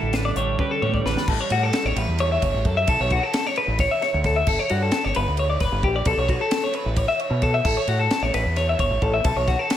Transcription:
0.00 0.31 A1 medium
0.00 0.36 A2 medium
0.00 0.37 D3 medium
0.00 0.37 G3 medium
0.00 0.14 D4 medium
0.00 0.60 E4 medium
0.00 0.14 A4 medium
0.13 1.05 D4 medium
0.13 0.25 B4 medium
0.13 snare loud
0.13 closed hi-hat medium
0.25 0.36 D5 medium
0.36 0.55 A1 medium
0.36 1.29 D3 medium
0.36 0.83 G3 medium
0.36 0.59 C#5 medium
0.36 closed hi-hat medium
0.59 1.26 G4 medium
0.59 0.71 B4 medium
0.59 kick loud
0.59 high tom medium
0.71 0.82 A4 medium
0.82 1.26 E2 medium
0.82 1.01 A2 medium
0.82 2.88 G3 medium
0.82 0.94 C#5 medium
0.82 mid tom medium
0.94 1.05 D5 medium
0.94 kick medium
1.05 1.14 A1 medium
1.05 1.26 D4 medium
1.05 1.29 B4 medium
1.05 snare medium
1.17 snare medium
1.28 1.37 A1 loud
1.28 1.41 A4 medium
1.28 kick loud
1.28 crash loud
1.41 1.51 C#5 medium
1.50 1.69 A2 medium
1.50 1.63 F#4 medium
1.50 ride medium
1.63 1.86 A4 medium
1.73 snare loud
1.73 ride loud
1.85 1.94 A1 medium
1.85 1.98 C#5 medium
1.96 2.06 A1 loud
1.96 2.20 B4 medium
1.96 ride medium
2.08 2.36 E2 medium
2.18 2.31 C#5 medium
2.18 ride loud
2.32 2.43 E5 medium
2.42 2.52 G1 medium
2.42 2.66 C#5 medium
2.42 kick medium
2.42 ride loud
2.54 2.63 A1 loud
2.65 2.84 F#2 loud
2.65 2.77 A4 medium
2.65 kick medium
2.65 ride medium
2.77 2.88 E5 medium
2.87 2.97 B1 loud
2.87 3.00 A4 medium
2.87 kick loud
2.87 ride loud
3.00 3.18 B1 loud
3.00 3.11 C#5 medium
3.10 3.23 F#4 medium
3.10 kick medium
3.10 ride medium
3.23 3.47 A4 medium
3.33 snare loud
3.33 ride loud
3.47 3.57 C#5 medium
3.56 3.79 B4 medium
3.56 ride medium
3.68 3.86 A1 loud
3.79 3.91 C#5 medium
3.79 kick loud
3.79 snare soft
3.79 ride medium
3.91 4.02 E5 medium
4.02 4.25 C#5 medium
4.02 snare soft
4.02 ride medium
4.14 4.42 D2 loud
4.24 4.36 A4 medium
4.24 kick medium
4.24 snare soft
4.24 ride medium
4.36 4.47 E5 medium
4.47 4.56 G1 loud
4.47 4.59 A4 medium
4.47 kick loud
4.47 crash loud
4.59 4.70 C#5 medium
4.69 4.89 G2 loud
4.69 4.81 F#4 medium
4.69 ride medium
4.82 5.04 A4 medium
4.91 snare loud
4.91 ride loud
5.04 5.14 G1 medium
5.04 5.16 C#5 medium
5.15 5.25 G1 loud
5.15 5.39 B4 medium
5.15 ride medium
5.28 5.56 D2 medium
5.37 5.49 C#5 medium
5.37 ride loud
5.50 5.60 D5 medium
5.60 5.70 F#1 medium
5.60 5.84 B4 medium
5.60 kick medium
5.60 snare soft
5.60 ride medium
5.72 5.82 G1 loud
5.83 6.02 A#1 loud
5.83 5.95 G4 medium
5.83 kick medium
5.83 ride medium
5.96 6.07 D5 medium
6.05 6.15 B1 loud
6.05 6.18 A4 loud
6.05 kick loud
6.05 ride loud
6.17 6.36 B1 medium
6.17 6.30 C#5 medium
6.29 6.41 F#4 medium
6.29 kick medium
6.29 ride medium
6.41 6.64 A4 medium
6.51 snare loud
6.51 ride loud
6.64 6.75 C#5 medium
6.73 6.97 B4 medium
6.73 ride medium
6.86 7.05 A1 medium
6.96 7.08 C#5 medium
6.96 kick medium
6.96 ride loud
7.08 7.21 E5 medium
7.20 7.43 C#5 medium
7.20 ride medium
7.30 7.59 B2 loud
7.42 7.54 A4 medium
7.42 kick medium
7.42 ride medium
7.54 7.66 E5 medium
7.65 7.75 A1 loud
7.65 7.77 A4 medium
7.65 kick loud
7.65 crash loud
7.77 7.89 C#5 medium
7.87 8.07 A2 medium
7.87 8.00 F#4 medium
7.87 ride medium
8.00 8.23 A4 medium
8.10 snare loud
8.10 ride loud
8.22 8.32 A1 loud
8.22 8.34 C#5 medium
8.34 8.44 A1 loud
8.34 8.57 B4 medium
8.34 snare soft
8.34 ride medium
8.45 8.74 E2 medium
8.56 8.68 C#5 loud
8.56 snare soft
8.56 ride loud
8.69 8.80 E5 medium
8.79 8.89 G1 medium
8.79 9.03 C#5 medium
8.79 kick medium
8.79 ride medium
8.90 9.00 A1 loud
9.02 9.21 A1 loud
9.02 9.14 A4 medium
9.02 kick medium
9.02 ride medium
9.14 9.25 E5 medium
9.24 9.34 B1 loud
9.24 9.37 A4 loud
9.24 kick loud
9.24 ride loud
9.35 9.55 B1 loud
9.35 9.48 C#5 medium
9.48 9.59 F#4 medium
9.48 kick medium
9.48 snare soft
9.48 ride medium
9.59 9.76 A4 medium
9.70 snare loud
9.70 ride loud

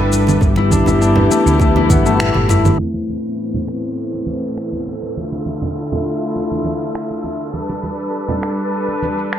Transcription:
0.00 0.37 G1 medium
0.00 0.39 G3 medium
0.00 0.47 G3 medium
0.00 1.31 A3 medium
0.00 1.90 B3 loud
0.00 0.39 D4 medium
0.00 0.71 D4 medium
0.00 0.57 E4 loud
0.00 0.39 A4 medium
0.00 1.13 A4 loud
0.00 0.39 B4 medium
0.12 high conga soft
0.12 shaker medium
0.27 muted conga soft
0.27 low conga medium
0.27 shaker soft
0.41 0.82 G1 loud
0.41 2.77 E3 medium
0.41 2.77 B3 medium
0.41 2.77 E4 medium
0.41 2.77 G4 medium
0.41 kick loud
0.41 high conga medium
0.41 shaker soft
0.56 0.87 E4 loud
0.56 muted conga medium
0.71 1.01 D4 medium
0.71 kick medium
0.71 high conga medium
0.71 low conga medium
0.71 shaker medium
0.86 1.26 G1 loud
0.86 1.76 E4 medium
0.86 low conga medium
0.86 shaker soft
1.01 3.81 D4 medium
1.01 shaker soft
1.16 low conga medium
1.31 1.61 A3 loud
1.31 shaker medium
1.46 1.86 D2 medium
1.46 shaker soft
1.60 2.05 A3 loud
1.60 kick loud
1.60 muted conga medium
1.60 shaker soft
1.76 2.19 E4 loud
1.76 high conga medium
1.76 low conga medium
1.90 2.31 G1 medium
1.90 5.01 B3 medium
1.90 kick loud
1.90 high tom medium
1.90 muted conga medium
1.90 high conga medium
1.90 low conga medium
1.90 shaker medium
2.06 5.39 A3 loud
2.06 shaker soft
2.20 2.49 E4 medium
2.20 finger snap medium
2.20 mid tom medium
2.20 shaker soft
2.34 2.75 G1 medium
2.34 mid tom medium
2.34 muted conga soft
2.49 5.11 E4 loud
2.49 mid tom medium
2.49 muted conga medium
2.49 high conga soft
2.49 shaker medium
2.65 mid tom medium
2.65 low conga medium
2.65 shaker soft
2.79 5.15 A2 medium
2.79 5.15 E3 medium
2.79 5.15 B3 medium
2.79 5.15 C4 medium
2.79 9.38 A4 medium
2.79 downlifter medium
2.79 high conga medium
2.94 muted conga medium
3.09 high conga medium
3.25 shaker soft
3.54 low conga medium
3.68 finger snap medium
4.14 muted conga soft
4.27 high conga medium
4.27 shaker medium
4.58 finger snap medium
4.73 muted conga soft
4.73 high conga soft
4.87 high conga soft
4.87 shaker medium
5.03 muted conga soft
5.03 shaker soft
5.16 7.52 D3 medium
5.16 7.52 A3 medium
5.16 7.52 E4 medium
5.16 7.52 F4 medium
5.16 high conga medium
5.16 shaker soft
5.32 muted conga medium
5.46 high conga medium
5.46 shaker medium
5.62 low conga medium
5.62 shaker soft
5.77 shaker soft
5.92 low conga medium
6.06 shaker medium
6.22 shaker soft
6.36 muted conga soft
6.36 shaker soft
6.52 high conga medium
6.65 muted conga medium
6.65 high conga medium
6.65 shaker medium
6.81 shaker soft
6.95 finger snap medium
6.95 shaker soft
7.11 muted conga soft
7.24 muted conga soft
7.24 high conga soft
7.24 shaker medium
7.41 shaker soft
7.54 9.38 G3 medium
7.54 9.38 D4 medium
7.54 9.38 A4 medium
7.54 9.38 B4 medium
7.54 high conga medium
7.54 shaker soft
7.70 muted conga medium
7.83 high conga medium
7.83 shaker medium
8.00 shaker soft
8.14 shaker soft
8.29 low conga medium
8.43 finger snap medium
8.43 shaker medium
8.59 shaker soft
8.73 shaker soft
8.89 muted conga soft
9.03 high conga medium
9.03 shaker medium
9.18 shaker soft
9.33 finger snap medium
9.33 shaker soft

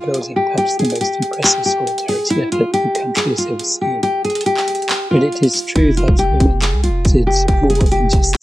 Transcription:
0.00 0.33 F4 medium
0.14 closed hi-hat medium
0.36 0.56 G4 medium
0.58 0.77 G4 loud
0.58 closed hi-hat medium
0.79 0.99 G#4 medium
0.79 closed hi-hat medium
0.85 closed hi-hat medium
0.90 closed hi-hat medium
0.95 closed hi-hat medium
1.01 1.41 G4 medium
1.01 closed hi-hat medium
1.22 closed hi-hat medium
1.33 closed hi-hat medium
1.44 1.64 G4 medium
1.44 clap loud
1.44 closed hi-hat medium
1.66 2.06 G4 medium
1.87 closed hi-hat medium
1.98 closed hi-hat medium
2.08 2.28 G#4 medium
2.08 open hi-hat medium
2.30 2.50 E4 medium
2.30 closed hi-hat medium
2.52 2.72 F4 medium
2.52 closed hi-hat medium
2.73 3.14 G4 medium
2.73 closed hi-hat medium
2.95 closed hi-hat medium
3.17 3.36 G#4 medium
3.17 clap loud
3.17 closed hi-hat medium
3.38 3.79 F4 medium
3.38 closed hi-hat medium
3.59 closed hi-hat medium
3.81 4.01 G4 medium
4.03 4.23 G4 loud
4.03 closed hi-hat medium
4.24 4.44 G#4 medium
4.24 closed hi-hat soft
4.30 closed hi-hat medium
4.35 closed hi-hat medium
4.41 closed hi-hat medium
4.46 5.07 G4 medium
4.46 closed hi-hat medium
4.57 clap medium
4.68 closed hi-hat medium
4.75 closed hi-hat medium
4.82 closed hi-hat soft
4.89 clap loud
4.89 closed hi-hat medium
5.11 5.72 F4 medium
5.32 closed hi-hat soft
5.43 closed hi-hat medium
5.54 open hi-hat medium
5.76 6.07 F1 loud
5.76 5.95 E4 loud
5.76 kick loud
5.76 closed hi-hat medium
5.97 6.17 F4 medium
5.97 closed hi-hat medium
6.08 6.31 F1 loud
6.08 kick loud
6.19 6.59 G4 medium
6.19 closed hi-hat medium
6.30 6.40 C2 loud
6.40 6.74 F1 loud
6.40 kick loud
6.40 closed hi-hat medium
6.62 6.82 G#4 medium
6.62 clap loud
6.62 closed hi-hat medium
6.73 6.90 C2 loud
6.83 7.24 F4 medium
6.83 closed hi-hat medium
6.89 7.04 F1 loud
7.05 7.47 F1 loud
7.05 kick medium
7.05 closed hi-hat medium
7.27 7.46 G4 medium
7.48 7.79 F1 loud
7.48 7.68 G4 loud
7.48 kick loud
7.48 closed hi-hat medium
7.70 7.89 G#4 medium
7.70 closed hi-hat medium
7.75 closed hi-hat medium
7.81 8.12 F1 loud
7.81 kick loud
7.81 closed hi-hat medium
7.86 closed hi-hat medium
7.91 8.32 G4 medium
7.91 closed hi-hat medium
8.13 8.37 F1 loud
8.13 kick medium
8.13 closed hi-hat medium
8.24 closed hi-hat soft

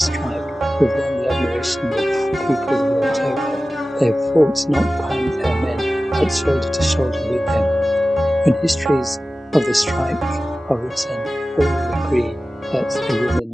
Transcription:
0.00 1.77 C#2 medium
0.00 2.41 G#2 medium
0.00 0.54 C#3 medium
0.06 0.91 D4 medium
0.54 1.16 C#3 medium
0.61 0.93 C#5 soft
0.61 tabla na medium
0.61 tabla ge medium
0.95 1.27 C#5 soft
0.95 tabla te medium
1.16 3.03 C#3 soft
1.29 1.91 F4 medium
1.29 tabla na medium
1.29 tabla ge medium
1.65 1.96 C#5 soft
1.78 4.25 C#2 soft
1.91 1.96 G#4 medium
1.97 2.33 G4 medium
1.97 tabla te medium
2.15 tabla te medium
2.33 2.68 F4 medium
2.33 tabla ke medium
2.41 4.88 G#2 medium
2.50 tabla te medium
2.68 3.01 C#4 medium
2.68 tabla na medium
3.02 3.64 C#3 medium
3.02 3.09 C4 medium
3.02 tabla na medium
3.09 3.16 A3 medium
3.15 3.36 C4 medium
3.36 3.69 D4 medium
3.36 tabla na medium
3.64 5.51 C#3 soft
3.70 3.81 D4 medium
3.81 4.35 C#4 medium
4.05 tabla tin medium
4.25 6.74 C#2 medium
4.41 tabla na medium
4.73 5.09 F4 medium
4.73 tabla tin medium
4.73 tabla ge medium
4.89 7.35 G#2 medium
5.09 5.43 G4 medium
5.09 tabla na medium
5.27 tabla ke medium
5.44 5.78 A4 medium
5.44 tabla na medium
5.44 tabla ge medium
5.51 6.15 C#3 medium
5.78 6.13 G4 medium
5.78 tabla te medium
6.12 7.97 C#3 medium
6.12 6.83 F4 loud
6.12 tabla na medium
6.12 tabla ge medium
6.45 6.77 C#5 soft
6.45 tabla ge soft
6.74 9.20 C#2 medium
6.79 7.79 D4 medium
6.79 tabla tin medium
6.79 tabla ge medium
7.13 7.45 C#5 soft
7.36 9.80 G#2 medium
7.46 7.79 C#5 soft
7.46 tabla na medium
7.46 tabla ge medium
7.82 8.14 C#5 soft
7.82 tabla te medium
7.97 8.59 C#3 medium
8.16 8.49 C#5 soft
8.16 tabla na medium
8.16 tabla ge medium
8.52 tabla te medium
8.59 10.42 C#3 medium
8.68 tabla ge soft
8.86 tabla na medium
9.21 11.65 C#2 medium
9.53 9.89 G#4 loud
9.53 tabla te medium
9.81 12.26 G#2 medium
9.87 10.21 F4 medium
9.87 tabla tin medium
9.87 tabla ge medium
10.21 10.54 D4 medium
10.21 tabla na medium
10.21 tabla ge medium
10.42 11.04 C#3 medium
10.90 11.22 C#5 soft
11.04 12.89 C#3 medium
11.25 11.61 G#4 medium
11.25 tabla te medium
11.59 11.95 F4 medium
11.59 tabla tin medium
11.59 tabla ge medium
11.65 13.39 C#2 medium
11.93 12.26 D4 medium
11.93 tabla na medium
11.93 tabla ge medium
12.26 13.39 G#2 medium
12.62 12.94 C#5 soft
12.89 13.39 C#3 medium
12.95 13.01 G#4 loud
12.95 tabla te medium
13.02 13.09 A4 medium
13.09 13.30 G#4 loud
13.28 13.39 F4 medium
13.28 tabla tin medium
13.28 tabla ge medium

